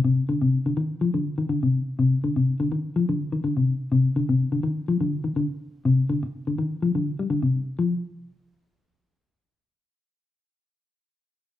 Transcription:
\new Staff \with { instrumentName = "Clean electric guitar" } { \clef bass \time 4/4 \key c \dorian \tempo 4 = 124 c8 d16 c8 d16 ees8 f16 d8 ees16 d16 c8 r16 | c8 d16 c8 d16 ees8 f16 d8 ees16 d16 c8 r16 | c8 d16 c8 d16 ees8 f16 d8 ees16 d16 r8. | c8 d16 r8 d16 ees8 f16 d8 g16 d16 c8 r16 |
f8 r2. r8 | r1 | }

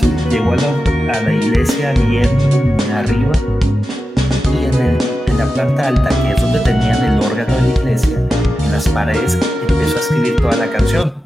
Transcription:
<<
  \new Staff \with { instrumentName = "Alto saxophone" } { \time 4/4 \key ees \minor \tempo 4 = 109 r16. ces''32 bes'4 bes'4~ bes'16 aes'16 bes'4 | des''4. r2 r8 | r8 ces''4 ees''8 des''8 ees''8 e''4 | fis''4 r2. |
r8 bes'4 bes'4~ bes'16 aes'16 bes'4 | }
  \new Staff \with { instrumentName = "Grand piano" } { \time 4/4 \key ees \minor <bes des' f' ges'>8 <bes des' f' ges'>4 <bes des' f' ges'>2 <ces' des' ges' bes'>8~ | <ces' des' ges' bes'>8 <ces' des' ges' des''>4 <ces' des' ges' bes'>2 r8 | <ces' ees' ges' aes'>8 <ces' ees' ges' aes'>4 <ces' ees' ges' aes'>4. <b d' e' g'>4 | <des' dis' fis' ais'>8 <des' dis' fis' a' ais'>4 <des' dis' fis' ais'>4. <d' f' aes' bes'>4 |
<des' f' ges' bes'>8 <des' f' ges' bes'>4 <des' f' ges' bes'>2 <ces' des' ges' bes'>8 | }
  \new Staff \with { instrumentName = "Clean electric guitar" } { \time 4/4 \key ees \minor ees'16 r16 ees'16 r8. des'16 ees'16 r8 ees'16 r16 des'16 r8 ges16 | aes16 r16 des'16 r8. ces'16 des'16 r8 des'16 r16 ces'16 r8 ges16 | des'16 r16 des'16 r8. ces'16 des'16 r8 des'16 r16 c'16 r8 g16 | b16 r16 des'16 r8. b16 dis'16 r8 dis'16 r16 d'16 r8 aes16 |
ees'16 r16 ees'16 r8. des'16 ees'16 r8 ees'16 r16 des'16 r8 ges16 | }
  \new Staff \with { instrumentName = "Fretless electric bass" } { \clef bass \time 4/4 \key ees \minor ees,8. f,16 r8 ees,8 r16 ees16 r16 ees,16 r8 aes,,8~ | aes,,8. ges,,16 r8 aes,,8 r16 aes,,16 aes,8 r8 c,8 | des,8. ees,16 r8 des,8 r16 des16 r16 des,16 c,8 bes,,8 | b,,8. des,16 r8 b,,8 r16 b,16 r16 b,,16 bes,,8 d,8 |
ees,8. f,16 r8 ees,8 r16 ees16 r16 ees,16 r8 aes,,8 | }
  \new DrumStaff \with { instrumentName = "Drums" } \drummode { \time 4/4 <hh bd>16 sn16 hh8 <hh sn>8 <hh bd>8 hh8 hh16 bd16 <hh sn>8 <hh bd>8 | <hh bd>16 sn16 hh8 <hh sn>8 hh8 <hh bd>8 <hh bd>8 sn8 sn16 sn16 | <hh bd>8 hh8 <hh sn>8 <hho bd>8 hh8 hh16 bd16 <hh sn>8 <hho bd>8 | <hh bd>16 sn16 <hh sn>8 <hh sn>8 hho8 <hh bd>8 <hh bd>8 <hh sn>16 bd16 hho8 |
<hh bd>8 <hh sn>8 <hh sn>8 <hho bd>16 sn16 hh8 hh16 bd16 <hh sn>8 <hho bd>8 | }
>>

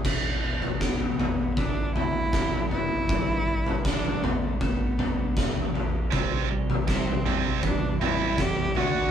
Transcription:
<<
  \new Staff \with { instrumentName = "Cello" } { \time 4/4 \key e \minor \tempo 4 = 79 r4 b4 d'8 e'4 e'8~ | e'4 d'8 b16 a16 b4. r8 | r4 c'4 d'8 e'8 g'8 fis'8 | }
  \new Staff \with { instrumentName = "Clean electric guitar" } { \time 4/4 \key e \minor e8 b8 g'8 b8 e8 b8 g'8 d'8 | g8 d'8 b'8 d'8 a8 d'8 b'8 g'8 | c8 g8 e'8 g8 e8 g8 e'8 d8 | }
  \new Staff \with { instrumentName = "Distorted electric guitar" } { \clef bass \time 4/4 \key e \minor r1 | r1 | <c g c'>8 <c g>8 <c g>8 <c g c'>8 <c g>8 <c g c'>8 <c g>8 <d a d'>8 | }
  \new Staff \with { instrumentName = "Fingered electric bass" } { \clef bass \time 4/4 \key e \minor e,,8 e,,8 e,,8 e,,8 g,,8 d,8 e,,8 fis,,8 | g,,8 g,,8 g,,8 d,8 g,,8 c,8 e,,8 e,8 | c,8 c,8 c,8 c,8 e,8 a,,8 e,8 d,8 | }
  \new DrumStaff \with { instrumentName = "Drums" } \drummode { \time 4/4 <cymc bd tomfh>8. tomfh16 <bd sn>16 tomfh16 <tomfh toml>8 <bd tomfh>8 <tomfh toml>8 <bd sn toml>16 tomfh16 tomfh8 | <bd tomfh>8. tomfh16 <bd sn>16 tomfh16 <tomfh toml>8 <bd tomfh>8 <tomfh toml>8 <bd sn toml>16 tomfh16 tomfh8 | <bd tomfh>8. tomfh16 <bd sn>16 tomfh16 <tomfh toml>8 <bd tomfh>8 <tomfh toml>8 <bd sn toml>16 tomfh16 tomfh8 | }
>>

